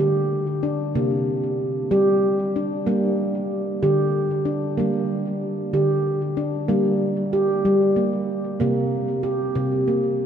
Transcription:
0.00 D3 G4
0.63 D4
0.95 C3 A#3
1.91 G3 G4
2.56 D4
2.87 G3 A#3
3.83 D3 G4
4.45 D4
4.77 G3 A#3
5.73 D3 G4
6.37 D4
6.68 G3 A#3
7.33 G4
7.65 G3
7.96 A#3
8.60 C3 A#3
9.23 G4
9.55 C3
9.88 A#3

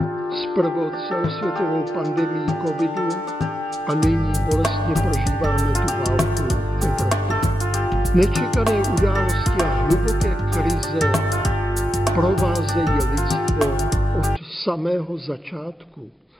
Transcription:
Already playing: D4 F4 G4 A4
0.00 low conga, shaker
0.19 shaker
0.32 D4, shaker
0.62 G4, shaker
0.81 shaker
0.93 D4, shaker
1.11 A4
1.24 low conga, shaker
1.42 F4, shaker
1.55 G4, shaker
1.87 shaker
2.05 shaker
2.17 D4, shaker
2.48 G4, low conga, shaker
2.67 shaker
2.79 D4, shaker
2.96 A4
3.10 shaker
3.27 D4, shaker
3.41 G4, low conga, shaker
3.72 shaker
3.89 D4, shaker
4.02 G1 G4, kick, closed hi-hat, shaker
4.34 shaker
4.51 G1, kick, closed hi-hat, shaker
4.64 D4, snare, closed hi-hat, shaker
4.95 G1 G4, low conga, shaker
5.13 closed hi-hat, shaker
5.26 D4, kick, closed hi-hat, shaker
5.44 G1 A4
5.58 shaker
5.75 F4, closed hi-hat, shaker
5.88 G4, closed hi-hat, shaker
6.06 G1, closed hi-hat
6.19 snare, low conga, shaker
6.37 closed hi-hat, shaker
6.50 G1 D4, kick, closed hi-hat, shaker
6.81 G4, shaker
6.98 G1, closed hi-hat, shaker
7.11 D4, snare, closed hi-hat, shaker
7.30 A4
7.43 G1, kick, low conga, shaker
7.60 F4, closed hi-hat, shaker
7.74 G4, closed hi-hat, shaker
7.92 G1
8.05 kick, shaker
8.23 closed hi-hat, shaker
8.36 D4, closed hi-hat, low conga, shaker
8.53 G1, kick, closed hi-hat
8.66 G4, snare, shaker
8.84 closed hi-hat, shaker
8.97 G1 D4, kick, closed hi-hat, shaker
9.15 A4
9.29 shaker
9.46 G1 F4, kick, closed hi-hat, shaker
9.59 G4, snare, closed hi-hat, shaker
9.90 G1, low conga, shaker
10.08 closed hi-hat, shaker
10.21 D4, kick, closed hi-hat, shaker
10.39 G1
10.52 G4, shaker
10.70 closed hi-hat, shaker
10.83 D4, closed hi-hat, shaker
11.01 G1 A4, closed hi-hat
11.14 snare, low conga, shaker
11.32 F4, closed hi-hat, shaker
11.45 G1 G4, kick, closed hi-hat, shaker
11.77 shaker
11.93 G1, closed hi-hat, shaker
12.06 D4, snare, closed hi-hat, shaker
12.38 G1 G4, kick, low conga, shaker
12.55 closed hi-hat, shaker
12.69 D4, closed hi-hat, shaker
12.87 G1 A4
13.00 kick, shaker
13.17 F4, closed hi-hat, shaker
13.30 G4, closed hi-hat, low conga, shaker
13.48 G1, kick, closed hi-hat
13.61 snare, shaker
13.79 closed hi-hat, shaker
13.92 G1 D4, kick, closed hi-hat, shaker
14.23 G4, shaker

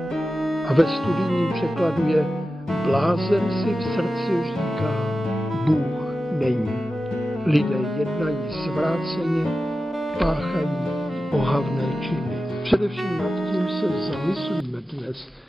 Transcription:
Already playing: B3
0.10 D#3 A3 C#4 D#4 G4
0.80 A3 C#4 G4
1.03 A#2
1.29 C4
1.50 A3 A#3 C#4 G4
1.76 C#4
1.96 D3 F#3 B3 E4
2.67 F#3 A3 B3 E4
2.91 A2
3.17 F#3
3.38 F#3 B3 E4
3.64 A#3
3.84 C3 A#3 E4 A4
4.55 G3 A3 C#4 E4
4.78 A2
5.24 G3 C#4 E4
5.50 E4
5.71 D3 A3 B3 F#4
6.42 A3 B3 F#4
6.65 A2 A3 B3 F#4
6.91 B3
7.11 A3 B3 F#4
7.36 A3
7.58 F#3 G#3 C4 F#4 A#4
7.83 G#3
8.05 G#3 C4 F#4 A#4
8.51 D#3 F#3
8.75 C4 F#4 A#4
9.22 F#4
9.43 A#3 D4 A4 C5
9.93 D4
10.14 D4 A4 C5
10.38 F3 C4
10.63 D4
10.85 D4 A4 C5
11.09 C4
11.31 E3 G#3 D4 F#4
11.56 A#3
11.79 G#3 A#3 D4 F#4
12.25 B2 G#3
12.49 G#3 D4 F#4
12.97 F#4
13.18 F#3 A#3 D#4 F4 G#4
13.89 A#3 F4 G#4
14.12 C#3 C#4
14.36 D#4

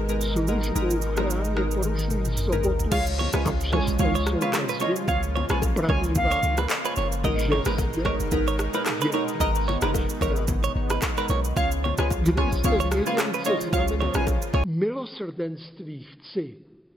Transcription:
Already playing: G#1 B2 G#3 D#4 A#4
0.09 G#3 B3 D#4 A#4, shaker
0.21 shaker
0.36 shaker
0.47 G#3 B3 D#4 A#4, shaker
0.63 shaker
0.75 G#1 G#3 B3 D#4 A#4, shaker
0.90 shaker
1.02 shaker
1.17 G#3 B3 D#4 A#4, cross-stick, shaker
1.30 shaker
1.44 shaker
1.56 G#3 B3 D#4 A#4, cross-stick
1.71 shaker
1.83 high tom, shaker
1.98 high tom, shaker
2.10 mid tom, shaker
2.25 mid tom, shaker
2.37 mid tom, shaker
2.52 G#3 B3 D#4 A#4, mid tom, shaker
2.63 floor tom, shaker
2.79 floor tom, shaker
2.91 C#2 C#3 F3 G#3 C#4 F4 C#5 F5, kick, crash, low conga, shaker
3.07 shaker
3.19 C#5, low bongo, low conga
3.33 C#2 G#3 C#4 F4 B4 C#5 G#5, cross-stick, low bongo, shaker
3.46 kick, high bongo, shaker
3.61 shaker
3.72 G#3 C#4 F4 C#5 G#5, kick, cross-stick, high bongo
3.87 B1, shaker
3.99 C#2 G#3 C#4 F4 C#5 F5, kick, low conga, shaker
4.15 C#5, shaker
4.27 cross-stick, shaker
4.41 G#3 C#4 F4 B4 C#5 F5, low bongo, shaker
4.53 cross-stick, clap, high bongo, shaker
4.69 B4, shaker
4.80 G#3 C#4 F4 C#5 D#5, high bongo, low bongo, shaker
4.96 shaker
5.08 C#2 G#3 A#3 C#4 F4 C#5 F5, kick, low conga, shaker
5.23 shaker
5.36 C#5, low bongo, low conga
5.49 B1 G#3 C#4 F4 B4 C#5 G#5, cross-stick, low bongo, shaker
5.62 kick, high bongo, shaker
5.77 shaker
5.89 C#2 G#3 C#4 F4 C#5 G#5, kick, high bongo
6.04 shaker
6.15 F5, kick, low conga, shaker
6.31 C#5, shaker
6.43 C#2, shaker
6.57 B4, cross-stick, low bongo, shaker
6.70 clap, high bongo, shaker
6.85 G#3 C#4 F4 B4 C#5, shaker
6.96 F#1 C#5, high bongo, low bongo, shaker
7.12 shaker
7.24 G#1 B2 G#3 B3 D#4 A#4 D#5, kick, low conga, shaker
7.39 shaker
7.52 C#5, low bongo, low conga
7.65 G#1 G#3 B3 D#4 A#4 B4, cross-stick, low bongo, shaker
7.78 kick, high bongo, shaker
7.93 shaker
8.05 G#3 B3 D#4 A#4 C#5, kick, cross-stick, high bongo
8.20 F#1, shaker
8.31 G#1 G#3 B3 D#4 A#4, kick, low conga, shaker
8.48 C#5, shaker
8.59 cross-stick, shaker
8.74 G#3 B3 D#4 A#4 B4, low bongo, shaker
8.86 cross-stick, clap, high bongo, shaker
9.01 B4, shaker
9.12 G#3 B3 D#4 A#4 C#5, high bongo, low bongo, shaker
9.28 shaker
9.40 G#1 G#3 B3 D#4 A#4 D#5, kick, low conga, shaker
9.55 shaker
9.68 C#5, low bongo, low conga
9.81 F#1 G#3 B3 D#4 A#4 B4, cross-stick, low bongo, shaker
9.94 kick, high bongo, shaker
10.09 shaker
10.21 G#1 G#3 B3 D#4 A#4 C#5, kick, high bongo, shaker
10.36 shaker
10.47 kick, low conga, shaker
10.64 C#5, shaker
10.75 G#1
10.90 B4, cross-stick, low bongo, shaker
11.02 kick, clap, high bongo, shaker
11.17 G#3 B3 D#4 A#4 B4, shaker
11.28 B1 C#5, high bongo, low bongo, shaker
11.44 shaker
11.56 C#2 C#3 F3 G#3 C#4 F4 C#5 F5, kick, low conga, shaker
11.71 shaker
11.84 C#5, low bongo, low conga
11.98 C#2 G#3 C#4 F4 B4 C#5 G#5, cross-stick, low bongo, shaker
12.10 kick, high bongo, shaker
12.26 shaker
12.37 G#3 C#4 F4 C#5 G#5, kick, cross-stick, high bongo
12.52 B1, shaker
12.64 C#2 G#3 C#4 F4 C#5 F5, kick, low conga, shaker
12.80 C#5, shaker
12.92 cross-stick, shaker
13.06 G#3 C#4 F4 B4 C#5 F5, low bongo, shaker
13.18 cross-stick, clap, high bongo, shaker
13.34 B4, shaker
13.45 G#3 C#4 F4 C#5 D#5, high bongo, low bongo, shaker
13.61 shaker
13.72 C#2 G#3 C#4 F4 A#4 C#5 F5, kick, low conga, shaker
13.88 shaker
14.01 C#5, low bongo, low conga
14.14 B1 G#3 C#4 F4 B4 C#5 G#5, cross-stick, low bongo, shaker
14.27 kick, high bongo, shaker
14.42 shaker
14.53 C#2 G#3 C#4 F4 C#5 G#5, kick, high bongo

